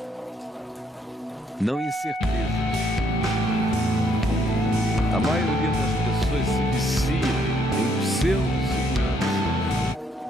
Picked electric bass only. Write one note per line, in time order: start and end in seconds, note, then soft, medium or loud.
2.23 2.45 A1 medium
2.48 2.69 A1 medium
2.73 2.95 A1 medium
2.98 3.20 A1 medium
3.23 3.45 A1 medium
3.48 3.70 A1 medium
3.73 4.16 E2 medium
4.23 4.66 A1 medium
4.73 5.16 A1 medium
5.22 5.44 E2 medium
5.48 5.70 D2 medium
5.73 5.94 G1 medium
5.99 6.20 A1 medium
6.23 6.44 C2 medium
6.47 6.69 C2 medium
6.72 6.94 C2 medium
6.97 7.19 C2 medium
7.22 7.44 C2 medium
7.47 7.68 C2 medium
7.72 8.15 G2 loud
8.21 8.64 C2 medium
8.71 9.14 C2 medium
9.21 9.42 G2 medium
9.45 9.67 E2 medium
9.70 9.92 A1 medium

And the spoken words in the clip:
não incertezas. A maioria das pessoas se vicia em pseudo-seguranças.